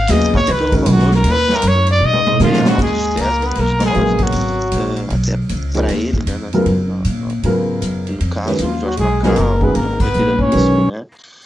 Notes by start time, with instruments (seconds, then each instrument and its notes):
Already playing: trumpet F5
0.08 upright bass D#2, grand piano C#3 F#3 B3 F4 G#4, trumpet D#5, snare, hi-hat pedal, ride
0.34 trumpet C#5, kick
0.47 upright bass C#2, ride
0.52 trumpet B4
0.72 grand piano D#3 G#3 C#4 F#4 A#4, kick, ride
0.76 trumpet D#4
0.86 upright bass B1, hi-hat pedal, ride
0.90 trumpet F#4
0.99 snare
1.11 snare
1.15 trumpet A#4
1.24 upright bass D#2, ride
1.31 trumpet B4
1.49 snare
1.55 trumpet A#4
1.62 upright bass F#2, hi-hat pedal, ride
1.68 trumpet C#5
1.86 ride
1.91 trumpet D5
2.01 upright bass B2
2.05 trumpet D#5
2.13 mid tom
2.26 mid tom
2.39 upright bass A#2, grand piano D#3 G#3 C#4 F#4 A#4, trombone F3, trumpet F4, snare, hi-hat pedal
2.53 snare
2.64 trombone F#3, snare
2.69 trumpet F#4
2.78 upright bass D#2, trombone G#3, trumpet G#4, kick, crash
3.17 upright bass C#2, trombone A#3, trumpet A#4, hi-hat pedal, ride
3.42 trombone B3, ride
3.46 trumpet B4
3.55 upright bass B1, trombone A#3, snare, ride
3.60 trumpet A#4
3.80 trombone G#3, snare, ride
3.86 trumpet G#4
3.94 upright bass A#1, grand piano C#3 F#3 B3 A#4 F5, hi-hat pedal
4.19 trombone F#3, kick, ride
4.23 trumpet F#4
4.32 upright bass G#1, ride
4.72 upright bass A#1, hi-hat pedal, ride
4.96 ride
5.10 upright bass B1, ride
5.49 upright bass C#2, hi-hat pedal, ride
5.74 grand piano F3 A#3 D#4 G#4 C#5, ride
5.88 upright bass D#2, snare, ride
6.13 kick
6.26 upright bass F2, hi-hat pedal, ride
6.53 grand piano C#3 F#3 B3 F4 A#4, ride
6.65 upright bass F#2, ride
7.05 upright bass A#2, hi-hat pedal, ride
7.30 ride
7.43 upright bass G#2, grand piano C#3 F#3 B3 F4 A#4, ride
7.81 upright bass F#2, hi-hat pedal, ride
8.07 ride
8.20 upright bass F2, ride
8.46 grand piano D#3 G#3 C#4 F#4 B4, snare
8.58 upright bass D#2, trombone F3, trumpet F4, hi-hat pedal, ride
8.82 trombone F#3
8.86 trumpet F#4
8.96 upright bass B1, trombone G#3, trumpet G#4, ride
9.22 grand piano C#3 F#3 B3 F4 A#4, trombone G#3, trumpet G#4, snare
9.35 upright bass F#1, trombone A#3, trumpet A#4, hi-hat pedal, ride
9.60 grand piano D#3 G#3 C#4 F#4 G#4, trombone B3, trumpet B4, kick
9.74 upright bass G#1, trombone A#3, trumpet A#4, ride
9.98 trombone B3, trumpet B4, kick, crash
10.13 upright bass A#1, hi-hat pedal
10.38 trombone C#4, trumpet C#5, kick
10.52 upright bass B1, grand piano D#3 G#3 C#4 F#4 B4, ride